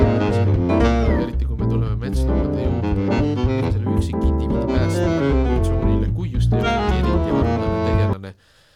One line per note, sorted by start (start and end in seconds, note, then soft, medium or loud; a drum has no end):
0.00 0.27 G#2 medium
0.00 0.26 G#3 medium
0.00 0.26 A#3 medium
0.00 0.15 A#3 medium
0.00 0.26 C4 medium
0.00 0.26 D#4 medium
0.00 0.26 G#4 medium
0.04 0.18 A#2 medium
0.16 0.32 G#2 medium
0.16 0.29 G#3 medium
0.27 0.53 G2 medium
0.27 0.45 A#2 medium
0.27 0.43 A#3 medium
0.43 0.57 D2 medium
0.43 0.56 D3 medium
0.54 0.79 F2 medium
0.54 0.70 F2 medium
0.54 0.69 F3 medium
0.69 0.81 A2 medium
0.69 0.80 G3 medium
0.69 0.80 A3 medium
0.69 0.80 A#3 medium
0.69 0.80 C4 medium
0.69 0.80 D4 medium
0.69 0.80 E4 medium
0.80 1.05 C2 medium
0.80 1.26 A#2 medium
0.80 1.24 A#3 medium
1.06 1.21 D2 medium
1.06 1.21 G3 medium
1.06 1.21 A#3 soft
1.06 1.21 C4 soft
1.06 1.21 D4 soft
1.06 1.21 E4 medium
1.21 muted upright bass stroke soft
1.33 1.58 C2 medium
1.59 1.85 A#1 medium
1.59 1.74 G3 soft
1.59 1.74 A3 soft
1.59 1.74 C4 soft
1.59 1.74 E4 soft
1.86 2.00 A1 medium
2.02 2.16 G2 medium
2.02 muted upright bass stroke soft
2.12 2.38 C2 medium
2.12 2.31 C3 medium
2.28 2.43 E3 medium
2.28 2.63 G3 medium
2.28 2.64 G#3 medium
2.28 2.63 C4 medium
2.28 2.64 D4 medium
2.39 2.64 E2 medium
2.39 2.58 D3 medium
2.57 2.70 C3 medium
2.64 2.90 F2 medium
2.64 2.81 A#2 medium
2.82 2.96 G#2 medium
2.91 3.17 G2 medium
2.91 3.08 G2 medium
3.08 3.23 A#2 medium
3.08 3.17 G3 medium
3.08 3.18 G#3 medium
3.08 3.18 C4 medium
3.08 3.18 D4 medium
3.17 3.43 G#2 medium
3.17 3.35 D3 medium
3.35 3.49 B2 medium
3.43 3.69 A2 medium
3.47 3.61 C3 medium
3.62 3.68 E2 medium
3.70 3.96 G2 medium
3.86 3.96 G3 medium
3.86 3.96 A3 medium
3.86 3.96 C4 medium
3.86 3.97 E4 medium
3.97 4.23 E2 medium
4.13 4.48 G3 medium
4.13 4.48 A3 soft
4.13 4.48 C4 soft
4.13 4.49 E4 medium
4.23 4.49 D2 medium
4.50 4.75 C2 medium
4.50 4.66 A#2 medium
4.50 5.23 G3 medium
4.50 5.23 A#3 soft
4.50 5.23 C#4 soft
4.50 5.23 E4 medium
4.67 4.81 C3 medium
4.76 5.02 G2 medium
4.76 4.95 E3 medium
4.94 5.08 F3 medium
5.03 5.29 E2 medium
5.03 5.22 E3 medium
5.03 5.20 E4 medium
5.18 5.34 C#3 medium
5.18 5.31 C#4 medium
5.29 5.55 C2 medium
5.29 5.47 C3 medium
5.29 5.44 C4 medium
5.45 5.61 B2 medium
5.45 5.58 B3 medium
5.56 5.82 F1 medium
5.56 5.99 A2 medium
5.56 5.98 A3 medium
5.82 6.07 G1 medium
5.82 5.96 G3 medium
5.82 5.96 A3 soft
5.82 5.96 C4 soft
5.82 5.96 E4 medium
6.08 6.34 A1 medium
6.34 6.60 A#1 medium
6.52 6.87 G#3 medium
6.52 6.87 A#3 medium
6.52 6.87 D#4 soft
6.52 6.87 F#4 medium
6.61 6.87 C2 medium
6.61 6.81 A#3 medium
6.61 6.79 A#4 medium
6.77 6.92 G#3 medium
6.77 6.90 G#4 medium
6.87 7.13 C#2 medium
6.87 7.05 F#3 medium
6.87 7.02 F#4 medium
7.03 7.19 F3 medium
7.03 7.13 G#3 medium
7.03 7.14 A#3 soft
7.03 7.13 D#4 soft
7.03 7.14 E4 medium
7.03 7.16 F4 medium
7.14 7.28 D#2 medium
7.14 7.33 E3 medium
7.14 7.32 E4 medium
7.30 7.43 C#3 medium
7.30 7.40 G#3 medium
7.30 7.40 A#3 medium
7.30 7.44 C#4 medium
7.30 7.40 D#4 medium
7.30 7.40 E4 medium
7.30 muted upright bass stroke soft
7.40 7.66 E2 medium
7.40 7.59 A#2 medium
7.40 7.58 A#3 medium
7.56 8.13 A2 medium
7.56 8.13 A3 medium
7.66 7.92 F2 medium
7.93 8.13 G2 medium
8.09 8.13 G3 medium
8.09 8.13 A3 medium
8.09 8.13 C4 medium
8.09 8.13 E4 medium